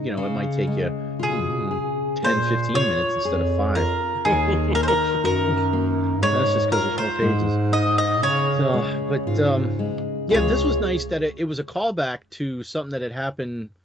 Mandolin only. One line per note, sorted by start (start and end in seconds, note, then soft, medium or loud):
1.23 2.27 G#4 medium
2.25 2.75 C5 medium
2.75 3.75 C#5 medium
3.75 4.26 A#4 medium
4.25 4.70 G#4 medium
4.75 4.81 A#4 medium
4.83 4.87 C5 medium
4.88 5.21 A#4 medium
5.25 6.22 A#4 medium
6.23 6.68 C#5 loud
6.72 6.97 A#4 medium
6.98 7.73 C5 medium
7.73 7.97 D#5 medium
7.98 8.23 D#5 loud
8.23 9.76 C#5 medium
10.34 10.79 C#5 medium